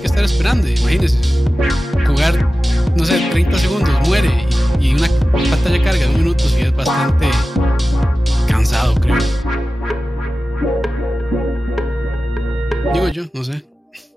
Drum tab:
HH |--o---o---o---o-|--o---o---o---o-|--o---o---o---o-|--o---o---o---o-|
SD |----------------|----------------|----------------|----------------|
BD |o---o---o---o---|o---o---o---o---|o---o---o---o---|o---o---o---o---|

HH |--o---o---o---o-|----------------|----------------|
SD |----------------|----r-------r---|----r----r--r---|
BD |o---o---o---o---|----------------|----------------|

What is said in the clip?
que estar esperando. Imagínense, jugar, no sé, 30 segundos, muere y, y una pantalla carga de un minuto, sí es bastante cansado, creo. Digo yo, no sé.